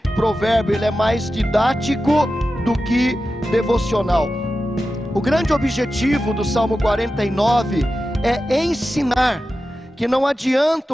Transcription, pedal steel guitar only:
0.06 0.74 D#5 medium
0.74 1.43 G5 medium
1.43 2.11 F5 medium
2.10 2.57 C5 medium
2.57 2.72 A#4 medium
2.78 3.46 A#4 medium
3.45 4.13 C5 medium
4.13 5.09 C#5 medium
5.46 6.15 F5 medium
6.14 6.62 G#5 medium
6.62 6.81 G5 medium
6.82 7.83 G5 medium
7.83 8.16 F5 medium
8.16 8.79 G5 medium
9.17 9.50 D#5 medium
9.50 10.13 F5 loud

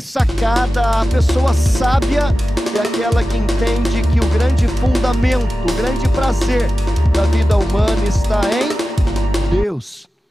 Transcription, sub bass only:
0.20 1.10 G1 loud
1.11 1.65 D2 medium
1.66 2.56 G1 loud
3.12 4.02 G1 medium
4.04 4.57 D2 medium
4.59 5.49 G1 loud
5.50 6.04 D1 medium
6.05 6.95 G1 loud
6.96 7.50 D2 medium
7.51 8.41 G1 loud
8.98 9.64 G1 loud

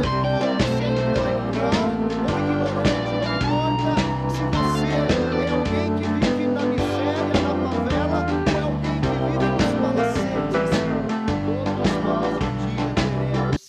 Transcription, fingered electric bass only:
0.04 0.38 C2 medium
0.40 muted fingered electric bass stroke soft
0.59 1.14 B1 loud
1.15 1.70 A#1 medium
1.72 2.27 A1 medium
2.28 2.83 G1 medium
2.84 3.39 A#1 loud
3.41 3.95 B1 medium
3.97 4.51 C2 medium
4.53 5.07 D2 medium
5.09 5.64 E2 loud
5.66 6.20 F#2 medium
6.22 6.76 G#2 medium
6.78 7.33 G2 medium
7.34 7.89 F2 medium
7.90 8.45 E2 medium
8.46 9.01 D2 medium
9.03 9.58 C2 medium
9.59 10.14 A#1 loud
10.16 10.70 A1 medium
10.72 11.07 G#1 loud
11.28 11.83 G1 medium
11.84 12.39 A1 loud
12.41 12.95 B1 medium
12.97 13.51 C2 medium
13.53 13.56 D2 medium

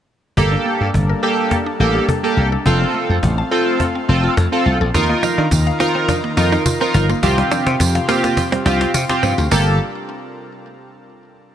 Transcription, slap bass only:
0.37 0.55 G1 loud
0.81 0.89 G2 medium
0.94 1.12 G1 medium
1.80 1.98 A1 medium
2.37 2.55 C2 medium
2.66 2.84 F1 loud
3.10 3.18 F2 medium
3.23 3.41 A1 medium
4.09 4.27 F1 medium
4.37 4.47 F2 loud
4.66 4.75 C2 medium
4.81 4.89 A#1 medium
4.95 5.12 D#2 loud
5.38 5.47 D#3 medium
5.52 5.70 D#2 medium
6.37 6.55 F2 loud
6.94 7.12 G1 medium
7.23 7.41 C2 loud
7.67 7.75 C3 loud
7.80 7.98 F2 loud
8.66 8.84 C2 medium
8.94 9.04 C3 loud
9.23 9.33 G2 loud
9.38 9.47 D2 loud
9.52 9.78 G1 loud

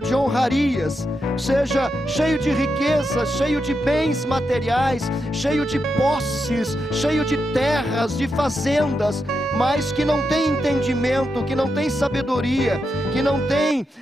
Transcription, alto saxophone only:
0.00 0.52 A4 medium
1.71 2.07 C#5 loud
2.05 2.19 D5 medium
2.18 2.54 B4 medium
2.53 2.98 C#5 loud
2.99 3.49 C#5 medium
3.48 3.96 B4 medium
3.95 4.08 A4 medium
4.07 4.77 B4 medium
5.51 5.83 A4 medium
5.84 6.46 C#5 loud
6.45 6.69 B4 medium
6.67 8.09 A4 medium
9.29 9.66 C#5 medium
9.65 9.77 D5 medium
9.75 10.13 B4 medium
10.11 10.61 C#5 loud
10.60 11.08 B4 medium
11.07 11.56 G4 medium
11.55 11.65 A4 medium
11.66 12.32 B4 medium
12.60 12.85 G4 medium
12.83 13.32 A4 medium
13.31 13.55 B4 medium
13.54 13.71 C#5 loud

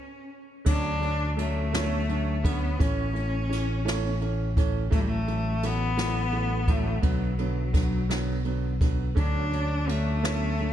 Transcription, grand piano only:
0.65 0.92 D3 medium
0.65 0.92 F#3 medium
0.65 0.92 C#4 loud
1.00 1.27 D3 medium
1.00 1.27 F#3 medium
1.00 1.28 C#4 medium
1.36 1.63 D3 medium
1.36 1.63 F#3 medium
1.36 1.63 C#4 medium
1.72 1.99 D3 medium
1.72 1.99 F#3 medium
1.72 1.99 C#4 medium
2.08 2.35 D3 medium
2.08 2.35 F#3 medium
2.08 2.35 C#4 medium
2.44 2.70 D3 medium
2.44 2.70 F#3 medium
2.44 2.70 C#4 medium
2.79 3.05 E3 medium
2.79 3.06 A3 medium
2.79 3.06 C#4 loud
3.13 3.40 E3 medium
3.13 3.40 A3 medium
3.13 3.41 C#4 medium
3.49 3.76 E3 medium
3.49 3.76 A3 medium
3.49 3.76 C#4 medium
3.85 4.11 E3 medium
3.85 4.12 A3 medium
3.85 4.12 C#4 loud
4.20 4.47 E3 medium
4.20 4.47 A3 medium
4.20 4.47 C#4 medium
4.56 4.82 E3 medium
4.56 4.83 A3 medium
4.56 4.83 C#4 medium
4.90 5.17 E3 medium
4.90 5.17 F#3 medium
4.90 5.17 A3 loud
5.27 5.53 E3 medium
5.27 5.53 F#3 medium
5.27 5.53 A3 medium
5.63 5.89 E3 medium
5.63 5.88 F#3 medium
5.63 5.89 A3 medium
5.97 6.23 E3 loud
5.97 6.23 F#3 medium
5.97 6.23 A3 loud
6.32 6.58 E3 medium
6.32 6.58 F#3 medium
6.32 6.58 A3 medium
6.68 6.94 E3 medium
6.68 6.94 F#3 medium
6.68 6.94 A3 medium
7.02 7.28 D3 medium
7.02 7.29 F#3 medium
7.02 7.29 B3 loud
7.38 7.65 D3 medium
7.38 7.65 F#3 medium
7.38 7.65 B3 medium
7.73 8.00 D3 medium
7.73 8.00 F#3 medium
7.73 8.00 B3 medium
8.09 8.36 D3 medium
8.09 8.36 F#3 medium
8.09 8.36 B3 loud
8.45 8.71 D3 medium
8.45 8.71 F#3 medium
8.45 8.72 B3 medium
8.81 9.07 D3 medium
8.81 9.07 F#3 medium
8.81 9.07 B3 medium
9.15 9.42 D3 medium
9.15 9.43 F#3 medium
9.15 9.43 C#4 medium
9.51 9.78 D3 medium
9.51 9.78 F#3 medium
9.51 9.79 C#4 medium
9.87 10.14 D3 medium
9.87 10.14 F#3 medium
9.87 10.14 C#4 medium
10.23 10.49 D3 medium
10.23 10.50 F#3 medium
10.23 10.50 C#4 medium
10.60 10.72 D3 medium
10.60 10.72 F#3 medium
10.60 10.72 C#4 medium

